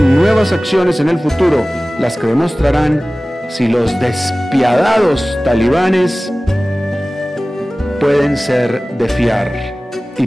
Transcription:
Already playing: nylon-string guitar B2, trumpet F#4, recorder B4
0.00 upright bass F#2, nylon-string guitar F#3 B3 D4 F#4
0.43 nylon-string guitar F#3 B3 D4 F#4
0.66 nylon-string guitar B3 D4 F#4
0.86 nylon-string guitar F#3 B3 D4 F#4
1.09 nylon-string guitar B3 D4 F#4
1.29 upright bass E2, nylon-string guitar E3 B3 E4 G#4, recorder E5
1.74 nylon-string guitar E3 B3 E4 G#4
1.96 nylon-string guitar B3 E4 G#4
2.16 nylon-string guitar E3 B3 E4 G#4, recorder G#4
2.38 nylon-string guitar B3 E4 G#4
2.51 recorder A#4
2.58 upright bass B1, nylon-string guitar E3 B3 E4 G#4, recorder B4
2.92 recorder D5
3.00 nylon-string guitar E3 B3 E4 G#4, recorder E5
3.23 nylon-string guitar B3 E4 G#4
3.42 nylon-string guitar E3 B3 E4 G#4
3.65 nylon-string guitar B3 E4 G#4
3.84 nylon-string guitar F#2 C#3 F#3 A#3 C#4 F#4, upright bass F#2, recorder F#5
4.27 nylon-string guitar F#3 A#3 C#4 F#4
4.50 nylon-string guitar F#3 A#3 C#4 F#4
4.71 nylon-string guitar F#3 A#3 C#4 F#4, recorder A#4
4.96 nylon-string guitar F#3 A#3 C#4 F#4
5.05 recorder B4
5.14 upright bass C#2, nylon-string guitar F#2 C#3 F#3 A#3 C#4 F#4, recorder C#5
5.50 recorder D5
5.58 nylon-string guitar F#3 A#3 C#4 F#4, recorder C#5
5.82 nylon-string guitar F#3 A#3 C#4 F#4
6.02 nylon-string guitar F#3 A#3 C#4 F#4
6.26 nylon-string guitar F#3 A#3 C#4 F#4
6.46 nylon-string guitar G2 D3 G3 B3 D4 G4, upright bass G2, recorder D5
6.91 nylon-string guitar G3 B3 D4 G4
7.35 nylon-string guitar G3 B3 D4 G4, recorder G4
7.59 nylon-string guitar G3 B3 D4 G4
7.71 recorder A#4
7.78 upright bass D2, nylon-string guitar G2 D3 G3 B3 D4 G4, recorder B4
8.14 recorder D5
8.22 nylon-string guitar G3 B3 D4 G4, recorder E5
8.46 nylon-string guitar G3 B3 D4 G4
8.65 nylon-string guitar G3 B3 D4 G4
8.89 nylon-string guitar G3 B3 D4 G4
9.08 upright bass B1, nylon-string guitar B2 F#3 B3 D4 F#4, recorder D5
9.52 nylon-string guitar F#3 B3 D4 F#4
9.92 nylon-string guitar F#3 B3 D4 F#4, recorder F#4
10.16 recorder B4

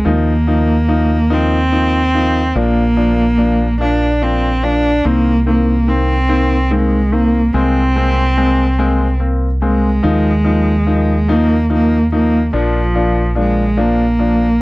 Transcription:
0.05 fingered electric bass D#2, grand piano F3 A#3 D#4, cello A#3
0.47 grand piano F3 A#3 D#4
0.88 grand piano F3 A#3 D#4
1.30 grand piano F3 A#3 D#4, cello C4
1.72 grand piano F3 A#3 D#4
2.14 grand piano F3 A#3 D#4
2.55 fingered electric bass A#1, grand piano F3 A#3 D4, cello A#3
2.97 grand piano F3 A#3 D4
3.38 grand piano F3 A#3 D4
3.81 grand piano F3 A#3 D4, cello D4
4.22 grand piano F3 A#3 D4, cello C4
4.63 grand piano F3 A#3 D4, cello D4
5.04 fingered electric bass C2, grand piano D#3 A#3 C4, cello A#3
5.46 grand piano D#3 A#3 C4, cello A#3
5.87 grand piano D#3 A#3 C4, cello C4
6.29 grand piano D#3 A#3 C4
6.71 grand piano D#3 A#3 C4, cello G#3
7.12 grand piano D#3 A#3 C4, cello A#3
7.54 fingered electric bass C2, grand piano G#3 A#3 C4, cello C4
7.96 grand piano G#3 A#3 C4
8.37 grand piano G#3 A#3 C4
8.79 grand piano G#3 A#3 C4
9.20 grand piano A#3 C4
9.62 grand piano G#3 A#3 C4, cello G#3
10.03 fingered electric bass D#2, grand piano F3 A#3 D#4
10.44 grand piano F3 A#3 D#4
10.86 grand piano F3 A#3 D#4
11.28 grand piano F3 A#3 D#4, cello A#3
11.70 grand piano F3 A#3 D#4, cello A#3
12.12 grand piano F3 A#3 D#4, cello A#3
12.53 fingered electric bass A#1, grand piano F3 A#3 D4, cello F3
12.95 grand piano F3 A#3 D4
13.35 grand piano F3 A#3 D4, cello G#3
13.77 grand piano F3 A#3 D4, cello A#3
14.19 grand piano F3 A#3 D4

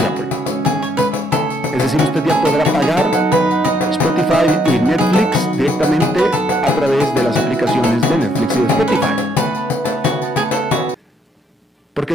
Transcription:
Already playing: nylon-string guitar E3 G#3 C#4
0.00 nylon-string guitar C#3, trombone C#4, cavaquinho E4 F#4 G#4 C#5 E5
0.16 muted cavaquinho stroke, pandeiro
0.31 cavaquinho E4 G#4 C#5 E5, pandeiro
0.45 nylon-string guitar E3 G#3 C#4, cavaquinho G#4 C#5 E5, pandeiro
0.65 nylon-string guitar G#2, cavaquinho G#4, pandeiro
0.81 cavaquinho G#4 C#5 E5, pandeiro
0.97 nylon-string guitar E3 G#3 C#4, cavaquinho E4 G#4 B4 C#5 E5, pandeiro
1.12 cavaquinho G#4 C#5 E5, pandeiro
1.31 nylon-string guitar C#3 E3 A3 C#4, trombone C#4, cavaquinho E4 A4 C#5 E5, pandeiro
1.49 cavaquinho A4 C#5 E5, pandeiro
1.64 muted cavaquinho stroke, pandeiro
1.80 nylon-string guitar E3 A3 C#4, cavaquinho A4 C#5 E5, pandeiro
1.99 nylon-string guitar C#3, cavaquinho F#4, pandeiro
2.16 cavaquinho A4 C#5 E5, pandeiro
2.29 nylon-string guitar E3 A3 C#4, cavaquinho E4 G#4 A4 C#5 E5, pandeiro
2.45 cavaquinho A4 C#5 E5, pandeiro
2.65 nylon-string guitar B2 F#3 B3 D#4, trombone D#4, cavaquinho F#4 B4 D#5 F#5, pandeiro
2.82 cavaquinho G#4, muted cavaquinho stroke, pandeiro
2.97 cavaquinho F#4 A4 B4 D#5 F#5, pandeiro
3.13 nylon-string guitar F#3 B3 D#4, cavaquinho B4 D#5 F#5, pandeiro
3.32 nylon-string guitar F#2, cavaquinho B4, pandeiro
3.51 cavaquinho B4 D#5 F#5, pandeiro
3.64 nylon-string guitar F#3 B3 D#4, cavaquinho F#4 B4 D#5 F#5, pandeiro
3.81 cavaquinho B4 D#5 F#5, pandeiro
4.00 nylon-string guitar B2 F#3 B3 D#4, cavaquinho F#4 B4 D#5 F#5, pandeiro
4.17 cavaquinho B4 D#5 F#5, pandeiro
4.31 cavaquinho D#5, muted cavaquinho stroke, pandeiro
4.47 nylon-string guitar F#3 B3 D#4, cavaquinho B4 D#5 F#5, pandeiro
4.65 nylon-string guitar F#2, cavaquinho F#4, pandeiro
4.85 cavaquinho B4 D#5 F#5, pandeiro
4.98 nylon-string guitar F#3 B3 D#4, cavaquinho F#4 G#4 B4 D#5 F#5, pandeiro
5.13 cavaquinho A4 B4 D#5 F#5, pandeiro
5.32 nylon-string guitar B2 F#3 B3 D#4, cavaquinho F#4 B4 D#5 F#5, pandeiro
5.53 muted cavaquinho stroke, pandeiro
5.67 cavaquinho F#4 B4 D#5 F#5, pandeiro
5.82 nylon-string guitar F#3 B3 D#4, cavaquinho B4 D#5 F#5, pandeiro
6.00 nylon-string guitar F#2, cavaquinho G#4, pandeiro
6.18 cavaquinho B4 D#5 F#5, pandeiro
6.32 nylon-string guitar F#3 B3 D#4, cavaquinho F#4 A4 B4 D#5 F#5, pandeiro
6.49 cavaquinho B4 D#5 F#5, pandeiro
6.67 nylon-string guitar B2 E3 G#3, cavaquinho D#4 G#4 B4, trombone E4, pandeiro
6.71 cavaquinho E5
6.86 cavaquinho G#4 B4 E5, pandeiro
7.00 cavaquinho G#4, pandeiro
7.16 nylon-string guitar E3 G#3, cavaquinho G#4 B4 E5, pandeiro
7.35 nylon-string guitar B2, cavaquinho F#4, pandeiro
7.54 cavaquinho G#4 B4 E5, pandeiro
7.67 nylon-string guitar E3 G#3 D#4, cavaquinho D#4 G#4 B4 E5, pandeiro
7.84 cavaquinho G#4 A4 B4 E5, pandeiro
8.03 nylon-string guitar C#3 E3 G#3 C#4, trombone C#4, cavaquinho E4 F#4 G#4 C#5 E5, pandeiro
8.21 muted cavaquinho stroke, pandeiro
8.35 cavaquinho E4 G#4 C#5 E5, pandeiro
8.50 nylon-string guitar E3 G#3 C#4, cavaquinho G#4 C#5 E5, pandeiro
8.69 nylon-string guitar G#2, cavaquinho G#4, pandeiro
8.88 cavaquinho G#4 B4 C#5 E5, pandeiro
8.92 cavaquinho A4 B4
9.02 nylon-string guitar E3 G#3 C#4, cavaquinho E4 G#4 C#5 E5, pandeiro
9.18 cavaquinho G#4 C#5 E5, pandeiro
9.36 nylon-string guitar C#3 A3 B3 E4, trombone B3, cavaquinho A4 B4 C#5 A5, pandeiro
9.55 cavaquinho B4 C#5 A5, pandeiro
9.70 muted cavaquinho stroke, pandeiro
9.84 nylon-string guitar A3 B3 E4, cavaquinho B4 C#5 A5, pandeiro
10.04 nylon-string guitar C#3, cavaquinho F#4, pandeiro
10.22 cavaquinho B4 C#5 A5, pandeiro
10.36 nylon-string guitar A3 B3 E4, cavaquinho G#4 A4 B4 C#5 A5, pandeiro
10.50 cavaquinho A4 B4 C#5 A5, pandeiro
10.71 nylon-string guitar E3 B3 C#4 G#4, trombone B3, cavaquinho E4 F#4 G#4 C#5 E5, pandeiro
10.89 muted cavaquinho stroke, pandeiro

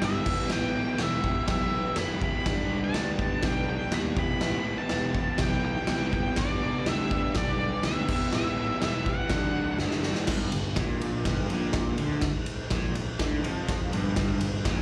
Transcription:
0.02 picked electric bass G1, overdriven electric guitar G3 B3 D4 G4, lead electric guitar E5, snare, crash
0.24 picked electric bass E1, overdriven electric guitar E3 B3 E4 G4, kick, crash
0.50 picked electric bass A1, overdriven electric guitar E3 B3 E4 G4, lead electric guitar G5, snare, crash
0.98 picked electric bass E1, overdriven electric guitar E3 B3 E4 G4, snare, crash
1.03 lead electric guitar E5
1.24 overdriven electric guitar E3 B3 E4 G4, kick
1.48 picked electric bass B1, overdriven electric guitar E3 B3 E4 G4, lead electric guitar E5, kick, snare, crash
1.96 picked electric bass F#1, overdriven electric guitar E3 B3 E4 G4, lead electric guitar B5, snare, crash
2.21 overdriven electric guitar E3 B3 E4 G4, lead electric guitar B5, kick
2.45 picked electric bass G1, overdriven electric guitar G3 B3 D4 G4, kick, snare, crash
2.71 picked electric bass C2
2.84 lead electric guitar A5
2.94 picked electric bass D2, overdriven electric guitar G3 B3 D4 G4, snare, crash
3.19 overdriven electric guitar G3 B3 D4 G4, kick
3.43 picked electric bass B1, overdriven electric guitar G3 B3 D4 G4, lead electric guitar G5, kick, snare, crash
3.69 lead electric guitar G5
3.92 picked electric bass D#2, overdriven electric guitar G3 B3 D4 G4, lead electric guitar B5, snare, crash
4.16 picked electric bass E1, overdriven electric guitar E3 B3 E4 G4, lead electric guitar B5, kick
4.41 picked electric bass A1, overdriven electric guitar E3 B3 E4 G4, snare, crash
4.78 lead electric guitar A5
4.89 picked electric bass E1, overdriven electric guitar E3 B3 E4 G4, snare, crash
5.15 overdriven electric guitar E3 B3 E4 G4, kick
5.38 picked electric bass B1, overdriven electric guitar E3 B3 E4 G4, lead electric guitar G5, kick, snare, crash
5.65 lead electric guitar G5
5.87 picked electric bass C2, overdriven electric guitar E3 B3 E4 G4, lead electric guitar G5, snare, crash
6.12 overdriven electric guitar E3 B3 E4 G4, lead electric guitar G5, kick
6.36 picked electric bass G1, overdriven electric guitar G3 B3 D4 G4, lead electric guitar D5, kick, snare, crash
6.63 picked electric bass C2
6.79 lead electric guitar D5
6.86 picked electric bass D2, overdriven electric guitar G3 B3 D4 G4, lead electric guitar E5, snare, crash
7.11 overdriven electric guitar G3 B3 D4 G4, kick
7.35 picked electric bass B1, overdriven electric guitar G3 B3 D4 G4, lead electric guitar D5, kick, snare, crash
7.83 picked electric bass D2, overdriven electric guitar G3 B3 D4, lead electric guitar E5, snare, crash
7.88 overdriven electric guitar G4
8.08 picked electric bass E1, overdriven electric guitar E3 B3 E4 G4, kick, crash
8.33 picked electric bass A1, overdriven electric guitar E3 B3 E4, lead electric guitar E5, snare, crash
8.38 overdriven electric guitar G4
8.82 picked electric bass E1, overdriven electric guitar E3 B3 E4 G4, lead electric guitar E5, snare, crash
9.06 overdriven electric guitar E3 B3 E4 G4, lead electric guitar F#5, kick
9.30 picked electric bass D2, overdriven electric guitar D3 F#3 A3 D4 F#4, kick, snare, crash
9.78 picked electric bass F#1, overdriven electric guitar D3 F#3 A3 D4 F#4, snare
9.91 snare
10.03 overdriven electric guitar D3 F#3 A3 D4 F#4, snare
10.15 snare
10.27 picked electric bass G1, overdriven electric guitar G2, kick, snare, crash
10.52 picked electric bass G1, overdriven electric guitar G2, ride
10.76 picked electric bass A#1, overdriven electric guitar A#2, kick, snare, ride
11.01 ride
11.25 picked electric bass G1, overdriven electric guitar G2, kick, snare, ride
11.50 picked electric bass A#1, overdriven electric guitar A#2, ride
11.73 kick, snare, ride
11.98 picked electric bass D2, overdriven electric guitar D3, ride
12.21 kick, snare, ride
12.46 ride
12.70 picked electric bass A#1, overdriven electric guitar A#2, kick, snare, ride
12.95 muted overdriven electric guitar stroke, muted picked electric bass stroke, ride
13.19 picked electric bass D2, overdriven electric guitar D3, kick, snare, ride
13.43 picked electric bass F2, overdriven electric guitar F3, ride
13.69 kick, snare, ride
13.92 picked electric bass G1, overdriven electric guitar G2, ride
14.16 picked electric bass G1, overdriven electric guitar G2, kick, snare, ride
14.41 picked electric bass G1, overdriven electric guitar G2, ride
14.65 picked electric bass A#1, overdriven electric guitar A#2, kick, snare, ride

